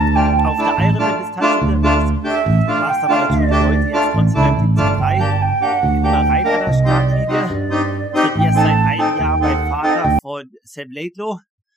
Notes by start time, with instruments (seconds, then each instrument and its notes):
Already playing: fingered electric bass D2, flute A5
0.14 accordion A3 D4 F4, flute G5
0.38 flute A5
0.58 accordion A3 D4 E4
0.78 fingered electric bass A1
0.98 accordion A3 D4 F4
1.40 accordion A3 D4 F4
1.61 fingered electric bass D2
1.83 accordion A3 D4 F4
2.24 accordion A3 D4 G4
2.29 flute E5
2.46 fingered electric bass A1
2.67 accordion A3 D4 F4, flute F5
2.88 flute G5
3.08 accordion A3 D4 F4, flute F5
3.30 fingered electric bass D2, flute D5
3.50 accordion A3 D4 G4
3.93 accordion A3 D4 F4
4.14 fingered electric bass A1
4.34 fingered electric bass C#2, accordion A3 D4 E4
4.57 fingered electric bass A1
4.76 fingered electric bass G1, accordion A3 D4 F4
4.98 fingered electric bass G1, flute G5
5.18 accordion A#3 D4 G4, flute A5
5.42 flute G5
5.61 accordion A#3 D4 G4, flute F#5
5.83 fingered electric bass D2
6.03 accordion A#3 D4 G4, flute G5
6.43 accordion A#3 D4 A#4, flute D#5
6.67 fingered electric bass C2
6.85 accordion C4 D#4 G4
6.89 flute D5
7.12 flute D#5
7.28 accordion C4 D#4 F#4, flute D#5
7.46 fingered electric bass G2, flute D#5
7.54 flute D5
7.70 accordion C4 D#4 G4
8.13 accordion C4 D#4 G4
8.35 fingered electric bass A1, flute G5
8.55 accordion C4 D#4 A4, flute A5
8.98 accordion C4 D#4 A4, flute G5
9.19 fingered electric bass D#2
9.41 accordion C4 D#4 A4, flute F#5
9.82 accordion C4 D#4 A4, flute G5
9.91 flute D#5
10.02 fingered electric bass D2, flute G5